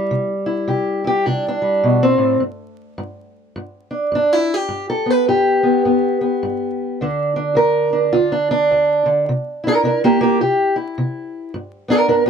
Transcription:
0.00 1.61 G3 soft
0.00 0.31 E4 loud
0.11 0.64 C3 medium
0.46 1.03 E4 soft
0.68 1.21 C3 medium
0.68 1.07 G4 medium
1.04 2.39 E4 soft
1.04 1.26 G4 medium
1.26 1.79 C3 medium
1.26 1.45 D4 medium
1.48 2.04 D4 medium
1.62 2.02 G3 soft
1.83 2.17 B2 medium
2.03 2.41 C4 medium
2.18 2.40 A2 medium
2.40 2.93 G2 medium
2.98 3.51 G2 medium
3.56 4.09 G2 medium
3.91 4.15 D4 soft
4.12 4.65 G2 medium
4.12 4.33 D4 medium
4.33 4.54 E4 loud
4.54 4.89 G4 loud
4.69 5.22 G2 medium
4.90 5.10 A4 medium
5.06 5.62 B3 soft
5.10 5.28 B4 medium
5.28 5.80 G2 medium
5.28 6.99 G4 loud
5.63 5.84 B3 soft
5.85 6.37 G2 medium
5.85 6.20 B3 soft
6.21 7.00 B3 soft
6.43 6.95 G2 medium
7.01 7.52 D2 medium
7.01 9.05 D3 soft
7.01 7.35 D4 soft
7.36 7.92 D4 soft
7.55 8.08 D2 medium
7.55 8.13 A#4 loud
7.93 8.31 D4 soft
8.13 8.66 D2 medium
8.13 8.31 F4 medium
8.32 8.50 D4 medium
8.51 9.07 D4 loud
8.71 9.22 D2 medium
9.06 9.27 D3 medium
9.29 9.80 C3 medium
9.64 9.73 D4 medium
9.64 10.75 E4 medium
9.68 9.84 A#4 medium
9.83 10.35 C3 medium
9.83 9.89 D4 medium
9.83 10.03 A#4 medium
10.04 10.20 A#3 medium
10.04 10.22 G4 loud
10.21 10.40 A#3 medium
10.21 10.40 G4 medium
10.41 10.92 C3 medium
10.41 10.75 G4 medium
10.76 11.51 E4 soft
10.98 11.49 C3 medium
11.54 12.06 G2 medium
11.88 12.25 B3 medium
11.88 11.98 D4 loud
11.88 12.08 A#4 loud
12.08 12.29 G2 medium
12.08 12.15 D4 medium
12.08 12.27 A#4 medium
12.26 12.29 B3 medium

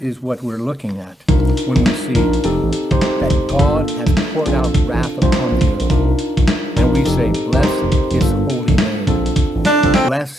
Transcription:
1.29 1.51 C2 loud
1.29 1.95 D4 medium
1.29 1.95 D#4 medium
1.29 1.96 F4 medium
1.29 1.96 A#4 medium
1.29 kick loud
1.29 closed hi-hat medium
1.57 closed hi-hat medium
1.76 1.84 A#1 medium
1.76 kick medium
1.76 closed hi-hat soft
1.86 snare loud
1.86 closed hi-hat medium
2.15 2.37 A#1 medium
2.15 2.44 D4 medium
2.15 2.43 D#4 medium
2.15 2.44 F4 medium
2.15 2.44 A#4 medium
2.15 kick medium
2.15 closed hi-hat medium
2.33 closed hi-hat medium
2.44 2.59 F1 loud
2.44 2.80 C4 medium
2.44 2.80 D#4 medium
2.44 2.81 G4 medium
2.44 2.81 A4 medium
2.44 closed hi-hat medium
2.63 2.71 A1 medium
2.73 closed hi-hat medium
2.91 2.99 G1 medium
2.91 3.44 C4 medium
2.91 3.44 D#4 medium
2.91 3.44 G4 medium
2.91 3.45 C5 medium
2.91 kick loud
2.91 closed hi-hat soft
3.01 3.09 F1 soft
3.01 snare loud
3.01 closed hi-hat medium
3.21 3.28 F1 medium
3.30 kick loud
3.30 closed hi-hat medium
3.49 3.57 F1 medium
3.49 closed hi-hat medium
3.59 3.82 G1 medium
3.59 4.26 A#3 medium
3.59 4.26 D4 medium
3.59 4.26 F4 medium
3.59 4.26 A4 medium
3.59 kick loud
3.59 closed hi-hat medium
3.88 closed hi-hat medium
4.07 4.15 F1 medium
4.07 kick medium
4.07 closed hi-hat medium
4.17 snare loud
4.17 closed hi-hat medium
4.46 4.68 A#1 medium
4.46 5.03 C4 medium
4.46 5.04 D4 medium
4.46 5.04 F4 medium
4.46 4.55 G#4 medium
4.46 closed hi-hat medium
4.53 5.07 A4 medium
4.64 closed hi-hat medium
4.74 kick medium
4.74 closed hi-hat medium
4.94 5.01 A1 medium
5.03 closed hi-hat medium
5.22 5.30 C2 medium
5.22 5.75 C4 medium
5.22 5.75 D4 medium
5.22 5.75 F4 medium
5.22 5.75 C5 medium
5.22 kick loud
5.22 closed hi-hat medium
5.32 5.40 A#1 soft
5.32 snare loud
5.32 closed hi-hat medium
5.51 5.59 A#1 medium
5.61 kick loud
5.61 closed hi-hat medium
5.80 5.88 A#1 medium
5.80 closed hi-hat medium
5.90 6.12 C2 medium
5.90 6.57 D4 medium
5.90 6.57 D#4 medium
5.90 6.57 F4 medium
5.90 6.57 A#4 medium
5.90 kick loud
5.90 closed hi-hat medium
6.19 closed hi-hat medium
6.37 6.46 A#1 medium
6.37 kick medium
6.37 closed hi-hat medium
6.48 snare loud
6.48 closed hi-hat medium
6.76 6.99 A#1 medium
6.76 7.05 D4 medium
6.76 7.04 D#4 medium
6.76 7.06 F4 medium
6.76 7.06 A#4 medium
6.76 kick medium
6.76 closed hi-hat medium
6.95 closed hi-hat medium
7.05 7.20 F1 loud
7.05 7.42 C4 medium
7.05 7.42 D#4 medium
7.05 7.42 G4 medium
7.05 7.42 A4 medium
7.05 closed hi-hat medium
7.24 7.32 A1 medium
7.34 closed hi-hat medium
7.52 7.61 G1 medium
7.52 8.05 C4 medium
7.52 8.06 D#4 medium
7.52 8.06 G4 medium
7.52 7.58 A#4 medium
7.52 kick loud
7.52 closed hi-hat medium
7.60 7.71 F1 soft
7.60 8.09 C5 medium
7.60 snare loud
7.60 closed hi-hat medium
7.82 7.90 F1 medium
7.92 kick loud
7.92 closed hi-hat medium
8.11 8.19 F1 medium
8.11 closed hi-hat medium
8.21 8.43 G1 loud
8.21 8.88 A#3 medium
8.21 8.88 D4 medium
8.21 8.88 F4 medium
8.21 8.88 A4 medium
8.21 kick loud
8.21 closed hi-hat medium
8.50 closed hi-hat medium
8.68 8.76 F1 loud
8.68 kick medium
8.68 closed hi-hat medium
8.78 snare loud
8.78 closed hi-hat medium
9.07 9.30 A#1 medium
9.07 9.65 C4 medium
9.07 9.65 D4 medium
9.07 9.65 F4 medium
9.07 9.66 A4 medium
9.07 kick medium
9.07 closed hi-hat medium
9.26 closed hi-hat medium
9.36 kick medium
9.36 closed hi-hat medium
9.55 9.63 A1 medium
9.65 9.92 D4 medium
9.65 snare medium
9.65 closed hi-hat medium
9.83 9.92 C2 medium
9.83 10.09 C4 medium
9.83 10.09 D4 medium
9.83 10.09 F4 medium
9.83 10.09 A4 medium
9.83 kick medium
9.83 closed hi-hat medium
9.94 10.02 A#1 soft
9.94 10.09 C4 medium
9.94 snare loud
9.94 closed hi-hat medium

